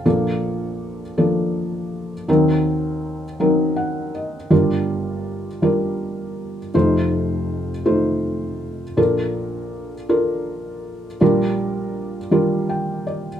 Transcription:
<<
  \new Staff \with { instrumentName = "Felt piano" } { \time 6/8 \key bes \major \tempo 4. = 54 << { r2. | r2 ges''8 ees''8 | r2. | r2. |
r2. | r2 g''8 d''8 | } \\ { <f bes d' a'>4. <f bes d' a'>4. | <ges c' ees' bes'>4. <ges c' ees' bes'>4. | <g d' f' bes'>4. <g d' f' bes'>4. | <a ees' f' c''>4. <a ees' f' c''>4. |
<d' f' a' bes'>4. <d' f' a' bes'>4. | <g d' f' bes'>4. <g d' f' bes'>4. | } >> }
  \new Staff \with { instrumentName = "Felt piano" } { \clef bass \time 6/8 \key bes \major <bes,, bes,>2. | <ees, ees>2. | <g,, g,>2. | <f,, f,>2. |
<bes,, bes,>2. | <bes,, bes,>2. | }
>>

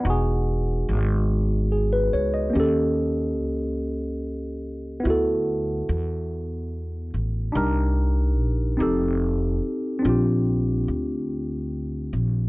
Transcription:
<<
  \new Staff \with { instrumentName = "Tine electric piano" } { \time 6/8 \key e \lydian \tempo 4. = 48 << { r2 gis'16 b'16 cis''16 dis''16~ | dis''16 r2 r8. | r2. | r2. |
r2. | } \\ { <b dis' fis' gis'>2. | <ais cis' g' a'>2. | <b e' fis' a'>2. | <d' ees' g' bes'>4. <c' ees' g' a'>4. |
<bis d' eis' g'>2. | } >> }
  \new Staff \with { instrumentName = "Upright bass" } { \clef bass \time 6/8 \key e \lydian e,,4 gis,,4. cis,8 | dis,4 cis,2 | d,4 e,4. a,,8 | c,4 bes,,8 f,,4 r8 |
ais,,4 d,4. ais,,8 | }
>>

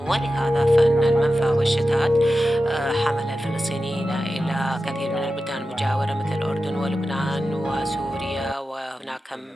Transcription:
<<
  \new Staff \with { instrumentName = "Harp" } { \time 3/4 \key cis \minor \tempo 4 = 63 << { gis''2. | gis''2. | gis''2 gis''4 | } \\ { r8 ais'8 eis''8 gis'8 ais'8 eis''8 | r8 cis''8 e''8 gis'8 cis''8 e''8 | r8 b'8 fis''8 gis'4 cis''8 | } >> }
  \new Staff \with { instrumentName = "Harp" } { \clef bass \time 3/4 \key cis \minor cis,16 ais16 gis,16 ais16 gis16 ais16 gis,16 ais16 cis'16 ais8 ais16 | a,16 gis16 e16 gis16 fis16 gis16 e16 gis16 cis'16 gis8 gis16 | gis,16 gis16 dis16 gis16 fis16 gis16 dis16 gis16 ais,,16 gis16 eis,16 gis16 | }
>>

